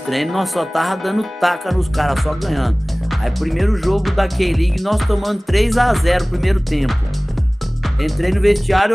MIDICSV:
0, 0, Header, 1, 5, 480
1, 0, Start_track
1, 0, Tempo, 472441
1, 1733, Time_signature, 4, 2, 24, 8
1, 8944, End_track
2, 0, Start_track
2, 0, Title_t, "Grand piano"
2, 0, Program_c, 0, 0
2, 53, Note_on_c, 0, 59, 85
2, 53, Note_on_c, 0, 63, 75
2, 53, Note_on_c, 0, 68, 74
2, 53, Note_on_c, 0, 71, 94
2, 251, Note_off_c, 0, 59, 0
2, 251, Note_off_c, 0, 68, 0
2, 251, Note_off_c, 0, 71, 0
2, 252, Note_off_c, 0, 63, 0
2, 293, Note_on_c, 0, 59, 82
2, 293, Note_on_c, 0, 63, 79
2, 293, Note_on_c, 0, 68, 78
2, 293, Note_on_c, 0, 71, 91
2, 491, Note_off_c, 0, 63, 0
2, 492, Note_off_c, 0, 59, 0
2, 492, Note_off_c, 0, 68, 0
2, 492, Note_off_c, 0, 71, 0
2, 533, Note_on_c, 0, 59, 82
2, 533, Note_on_c, 0, 63, 76
2, 533, Note_on_c, 0, 68, 81
2, 533, Note_on_c, 0, 71, 89
2, 732, Note_off_c, 0, 59, 0
2, 732, Note_off_c, 0, 63, 0
2, 732, Note_off_c, 0, 68, 0
2, 732, Note_off_c, 0, 71, 0
2, 773, Note_on_c, 0, 59, 87
2, 773, Note_on_c, 0, 63, 74
2, 773, Note_on_c, 0, 68, 78
2, 773, Note_on_c, 0, 71, 91
2, 971, Note_off_c, 0, 59, 0
2, 971, Note_off_c, 0, 63, 0
2, 971, Note_off_c, 0, 68, 0
2, 971, Note_off_c, 0, 71, 0
2, 1013, Note_on_c, 0, 59, 87
2, 1013, Note_on_c, 0, 63, 81
2, 1013, Note_on_c, 0, 68, 82
2, 1013, Note_on_c, 0, 71, 96
2, 1212, Note_off_c, 0, 59, 0
2, 1212, Note_off_c, 0, 63, 0
2, 1212, Note_off_c, 0, 68, 0
2, 1212, Note_off_c, 0, 71, 0
2, 1253, Note_on_c, 0, 59, 89
2, 1253, Note_on_c, 0, 63, 85
2, 1253, Note_on_c, 0, 68, 82
2, 1253, Note_on_c, 0, 71, 97
2, 1452, Note_off_c, 0, 59, 0
2, 1452, Note_off_c, 0, 63, 0
2, 1452, Note_off_c, 0, 68, 0
2, 1452, Note_off_c, 0, 71, 0
2, 1493, Note_on_c, 0, 59, 87
2, 1493, Note_on_c, 0, 63, 75
2, 1493, Note_on_c, 0, 68, 72
2, 1493, Note_on_c, 0, 71, 90
2, 1692, Note_off_c, 0, 59, 0
2, 1692, Note_off_c, 0, 63, 0
2, 1692, Note_off_c, 0, 68, 0
2, 1692, Note_off_c, 0, 71, 0
2, 8944, End_track
3, 0, Start_track
3, 0, Title_t, "Wobble bass"
3, 0, Program_c, 1, 39
3, 1733, Note_on_c, 1, 32, 93
3, 2097, Note_off_c, 1, 32, 0
3, 2121, Note_on_c, 1, 35, 95
3, 2198, Note_off_c, 1, 35, 0
3, 2213, Note_on_c, 1, 32, 93
3, 2577, Note_off_c, 1, 32, 0
3, 2601, Note_on_c, 1, 35, 97
3, 2678, Note_off_c, 1, 35, 0
3, 2693, Note_on_c, 1, 32, 94
3, 2918, Note_off_c, 1, 32, 0
3, 2933, Note_on_c, 1, 33, 101
3, 3158, Note_off_c, 1, 33, 0
3, 3173, Note_on_c, 1, 32, 102
3, 3297, Note_off_c, 1, 32, 0
3, 3320, Note_on_c, 1, 35, 104
3, 3537, Note_off_c, 1, 35, 0
3, 3560, Note_on_c, 1, 32, 96
3, 3638, Note_off_c, 1, 32, 0
3, 3892, Note_on_c, 1, 32, 98
3, 4118, Note_off_c, 1, 32, 0
3, 4133, Note_on_c, 1, 35, 92
3, 4497, Note_off_c, 1, 35, 0
3, 4521, Note_on_c, 1, 32, 99
3, 4838, Note_off_c, 1, 32, 0
3, 5573, Note_on_c, 1, 27, 90
3, 5937, Note_off_c, 1, 27, 0
3, 5961, Note_on_c, 1, 31, 99
3, 6038, Note_off_c, 1, 31, 0
3, 6053, Note_on_c, 1, 27, 94
3, 6417, Note_off_c, 1, 27, 0
3, 6441, Note_on_c, 1, 31, 100
3, 6518, Note_off_c, 1, 31, 0
3, 6533, Note_on_c, 1, 27, 98
3, 6758, Note_off_c, 1, 27, 0
3, 6773, Note_on_c, 1, 29, 102
3, 6998, Note_off_c, 1, 29, 0
3, 7013, Note_on_c, 1, 27, 102
3, 7137, Note_off_c, 1, 27, 0
3, 7161, Note_on_c, 1, 31, 94
3, 7377, Note_off_c, 1, 31, 0
3, 7401, Note_on_c, 1, 27, 99
3, 7478, Note_off_c, 1, 27, 0
3, 7734, Note_on_c, 1, 27, 97
3, 7959, Note_off_c, 1, 27, 0
3, 7973, Note_on_c, 1, 31, 90
3, 8337, Note_off_c, 1, 31, 0
3, 8361, Note_on_c, 1, 34, 92
3, 8678, Note_off_c, 1, 34, 0
3, 8693, Note_on_c, 1, 27, 100
3, 8918, Note_off_c, 1, 27, 0
3, 8944, End_track
4, 0, Start_track
4, 0, Title_t, "Impact"
4, 0, Program_c, 2, 103
4, 1733, Note_on_c, 2, 60, 76
4, 3653, Note_off_c, 2, 60, 0
4, 8944, End_track
5, 0, Start_track
5, 0, Title_t, "Drums"
5, 1733, Note_on_c, 9, 36, 114
5, 1736, Note_on_c, 9, 82, 49
5, 1834, Note_off_c, 9, 36, 0
5, 1837, Note_off_c, 9, 82, 0
5, 1883, Note_on_c, 9, 82, 24
5, 1973, Note_on_c, 9, 46, 105
5, 1973, Note_on_c, 9, 76, 62
5, 1976, Note_off_c, 9, 82, 0
5, 1976, Note_on_c, 9, 82, 81
5, 2075, Note_off_c, 9, 46, 0
5, 2075, Note_off_c, 9, 76, 0
5, 2077, Note_off_c, 9, 82, 0
5, 2123, Note_on_c, 9, 82, 35
5, 2208, Note_on_c, 9, 39, 127
5, 2213, Note_on_c, 9, 36, 115
5, 2216, Note_off_c, 9, 82, 0
5, 2216, Note_on_c, 9, 82, 50
5, 2310, Note_off_c, 9, 39, 0
5, 2314, Note_off_c, 9, 36, 0
5, 2317, Note_off_c, 9, 82, 0
5, 2361, Note_on_c, 9, 76, 81
5, 2363, Note_on_c, 9, 82, 23
5, 2453, Note_on_c, 9, 46, 108
5, 2456, Note_off_c, 9, 82, 0
5, 2456, Note_on_c, 9, 82, 90
5, 2462, Note_off_c, 9, 76, 0
5, 2555, Note_off_c, 9, 46, 0
5, 2557, Note_off_c, 9, 82, 0
5, 2604, Note_on_c, 9, 82, 35
5, 2693, Note_on_c, 9, 36, 120
5, 2696, Note_off_c, 9, 82, 0
5, 2696, Note_on_c, 9, 82, 48
5, 2794, Note_off_c, 9, 36, 0
5, 2797, Note_off_c, 9, 82, 0
5, 2843, Note_on_c, 9, 82, 22
5, 2933, Note_on_c, 9, 46, 105
5, 2936, Note_off_c, 9, 82, 0
5, 2936, Note_on_c, 9, 82, 84
5, 3035, Note_off_c, 9, 46, 0
5, 3037, Note_off_c, 9, 82, 0
5, 3084, Note_on_c, 9, 82, 35
5, 3168, Note_on_c, 9, 39, 124
5, 3173, Note_on_c, 9, 36, 115
5, 3173, Note_on_c, 9, 76, 81
5, 3176, Note_off_c, 9, 82, 0
5, 3176, Note_on_c, 9, 82, 48
5, 3270, Note_off_c, 9, 39, 0
5, 3274, Note_off_c, 9, 36, 0
5, 3275, Note_off_c, 9, 76, 0
5, 3277, Note_off_c, 9, 82, 0
5, 3323, Note_on_c, 9, 82, 24
5, 3413, Note_on_c, 9, 46, 103
5, 3415, Note_off_c, 9, 82, 0
5, 3415, Note_on_c, 9, 82, 86
5, 3514, Note_off_c, 9, 46, 0
5, 3517, Note_off_c, 9, 82, 0
5, 3563, Note_on_c, 9, 82, 35
5, 3653, Note_on_c, 9, 36, 122
5, 3655, Note_off_c, 9, 82, 0
5, 3655, Note_on_c, 9, 82, 45
5, 3754, Note_off_c, 9, 36, 0
5, 3756, Note_off_c, 9, 82, 0
5, 3802, Note_on_c, 9, 82, 23
5, 3892, Note_on_c, 9, 46, 108
5, 3892, Note_on_c, 9, 76, 60
5, 3895, Note_off_c, 9, 82, 0
5, 3895, Note_on_c, 9, 82, 78
5, 3994, Note_off_c, 9, 46, 0
5, 3994, Note_off_c, 9, 76, 0
5, 3996, Note_off_c, 9, 82, 0
5, 4043, Note_on_c, 9, 82, 35
5, 4127, Note_on_c, 9, 39, 127
5, 4133, Note_on_c, 9, 36, 124
5, 4135, Note_off_c, 9, 82, 0
5, 4135, Note_on_c, 9, 82, 46
5, 4229, Note_off_c, 9, 39, 0
5, 4234, Note_off_c, 9, 36, 0
5, 4236, Note_off_c, 9, 82, 0
5, 4280, Note_on_c, 9, 76, 76
5, 4282, Note_on_c, 9, 82, 22
5, 4372, Note_on_c, 9, 46, 111
5, 4375, Note_off_c, 9, 82, 0
5, 4375, Note_on_c, 9, 82, 82
5, 4382, Note_off_c, 9, 76, 0
5, 4474, Note_off_c, 9, 46, 0
5, 4476, Note_off_c, 9, 82, 0
5, 4523, Note_on_c, 9, 82, 33
5, 4613, Note_on_c, 9, 36, 127
5, 4615, Note_off_c, 9, 82, 0
5, 4615, Note_on_c, 9, 82, 46
5, 4714, Note_off_c, 9, 36, 0
5, 4716, Note_off_c, 9, 82, 0
5, 4762, Note_on_c, 9, 82, 22
5, 4852, Note_on_c, 9, 46, 104
5, 4855, Note_off_c, 9, 82, 0
5, 4855, Note_on_c, 9, 82, 77
5, 4954, Note_off_c, 9, 46, 0
5, 4956, Note_off_c, 9, 82, 0
5, 5000, Note_on_c, 9, 36, 62
5, 5000, Note_on_c, 9, 46, 69
5, 5002, Note_on_c, 9, 82, 35
5, 5088, Note_on_c, 9, 39, 127
5, 5093, Note_off_c, 9, 36, 0
5, 5093, Note_on_c, 9, 36, 126
5, 5093, Note_on_c, 9, 76, 75
5, 5095, Note_off_c, 9, 82, 0
5, 5095, Note_on_c, 9, 82, 47
5, 5102, Note_off_c, 9, 46, 0
5, 5190, Note_off_c, 9, 39, 0
5, 5194, Note_off_c, 9, 36, 0
5, 5194, Note_off_c, 9, 76, 0
5, 5197, Note_off_c, 9, 82, 0
5, 5243, Note_on_c, 9, 82, 23
5, 5333, Note_on_c, 9, 46, 111
5, 5335, Note_off_c, 9, 82, 0
5, 5335, Note_on_c, 9, 82, 84
5, 5434, Note_off_c, 9, 46, 0
5, 5437, Note_off_c, 9, 82, 0
5, 5483, Note_on_c, 9, 82, 33
5, 5573, Note_on_c, 9, 36, 118
5, 5575, Note_off_c, 9, 82, 0
5, 5575, Note_on_c, 9, 82, 46
5, 5674, Note_off_c, 9, 36, 0
5, 5677, Note_off_c, 9, 82, 0
5, 5723, Note_on_c, 9, 82, 22
5, 5813, Note_on_c, 9, 46, 106
5, 5813, Note_on_c, 9, 76, 59
5, 5815, Note_off_c, 9, 82, 0
5, 5815, Note_on_c, 9, 82, 75
5, 5914, Note_off_c, 9, 46, 0
5, 5914, Note_off_c, 9, 76, 0
5, 5917, Note_off_c, 9, 82, 0
5, 5963, Note_on_c, 9, 82, 34
5, 6048, Note_on_c, 9, 39, 122
5, 6053, Note_on_c, 9, 36, 127
5, 6055, Note_off_c, 9, 82, 0
5, 6055, Note_on_c, 9, 82, 44
5, 6150, Note_off_c, 9, 39, 0
5, 6155, Note_off_c, 9, 36, 0
5, 6157, Note_off_c, 9, 82, 0
5, 6201, Note_on_c, 9, 76, 76
5, 6203, Note_on_c, 9, 82, 21
5, 6293, Note_on_c, 9, 46, 120
5, 6295, Note_off_c, 9, 82, 0
5, 6295, Note_on_c, 9, 82, 80
5, 6302, Note_off_c, 9, 76, 0
5, 6394, Note_off_c, 9, 46, 0
5, 6397, Note_off_c, 9, 82, 0
5, 6443, Note_on_c, 9, 82, 31
5, 6533, Note_on_c, 9, 36, 124
5, 6536, Note_off_c, 9, 82, 0
5, 6536, Note_on_c, 9, 82, 44
5, 6635, Note_off_c, 9, 36, 0
5, 6637, Note_off_c, 9, 82, 0
5, 6683, Note_on_c, 9, 82, 22
5, 6773, Note_on_c, 9, 46, 113
5, 6776, Note_off_c, 9, 82, 0
5, 6776, Note_on_c, 9, 82, 78
5, 6875, Note_off_c, 9, 46, 0
5, 6877, Note_off_c, 9, 82, 0
5, 6923, Note_on_c, 9, 82, 32
5, 7008, Note_on_c, 9, 39, 127
5, 7013, Note_on_c, 9, 36, 125
5, 7013, Note_on_c, 9, 76, 78
5, 7016, Note_off_c, 9, 82, 0
5, 7016, Note_on_c, 9, 82, 45
5, 7110, Note_off_c, 9, 39, 0
5, 7115, Note_off_c, 9, 36, 0
5, 7115, Note_off_c, 9, 76, 0
5, 7117, Note_off_c, 9, 82, 0
5, 7163, Note_on_c, 9, 82, 23
5, 7253, Note_on_c, 9, 46, 106
5, 7256, Note_off_c, 9, 82, 0
5, 7256, Note_on_c, 9, 82, 74
5, 7355, Note_off_c, 9, 46, 0
5, 7357, Note_off_c, 9, 82, 0
5, 7403, Note_on_c, 9, 82, 33
5, 7493, Note_on_c, 9, 36, 118
5, 7496, Note_off_c, 9, 82, 0
5, 7496, Note_on_c, 9, 82, 43
5, 7595, Note_off_c, 9, 36, 0
5, 7598, Note_off_c, 9, 82, 0
5, 7644, Note_on_c, 9, 82, 20
5, 7734, Note_on_c, 9, 46, 112
5, 7734, Note_on_c, 9, 76, 58
5, 7736, Note_off_c, 9, 82, 0
5, 7736, Note_on_c, 9, 82, 76
5, 7835, Note_off_c, 9, 46, 0
5, 7835, Note_off_c, 9, 76, 0
5, 7838, Note_off_c, 9, 82, 0
5, 7884, Note_on_c, 9, 82, 31
5, 7969, Note_on_c, 9, 39, 119
5, 7973, Note_on_c, 9, 36, 124
5, 7976, Note_off_c, 9, 82, 0
5, 7976, Note_on_c, 9, 82, 43
5, 8071, Note_off_c, 9, 39, 0
5, 8075, Note_off_c, 9, 36, 0
5, 8078, Note_off_c, 9, 82, 0
5, 8121, Note_on_c, 9, 76, 76
5, 8124, Note_on_c, 9, 82, 21
5, 8214, Note_on_c, 9, 46, 116
5, 8216, Note_off_c, 9, 82, 0
5, 8216, Note_on_c, 9, 82, 78
5, 8223, Note_off_c, 9, 76, 0
5, 8315, Note_off_c, 9, 46, 0
5, 8318, Note_off_c, 9, 82, 0
5, 8364, Note_on_c, 9, 82, 30
5, 8453, Note_on_c, 9, 36, 120
5, 8456, Note_off_c, 9, 82, 0
5, 8456, Note_on_c, 9, 82, 43
5, 8555, Note_off_c, 9, 36, 0
5, 8557, Note_off_c, 9, 82, 0
5, 8603, Note_on_c, 9, 82, 21
5, 8693, Note_on_c, 9, 46, 109
5, 8695, Note_off_c, 9, 82, 0
5, 8695, Note_on_c, 9, 82, 75
5, 8794, Note_off_c, 9, 46, 0
5, 8797, Note_off_c, 9, 82, 0
5, 8841, Note_on_c, 9, 36, 64
5, 8841, Note_on_c, 9, 46, 64
5, 8844, Note_on_c, 9, 82, 34
5, 8942, Note_off_c, 9, 36, 0
5, 8943, Note_off_c, 9, 46, 0
5, 8944, Note_off_c, 9, 82, 0
5, 8944, End_track
0, 0, End_of_file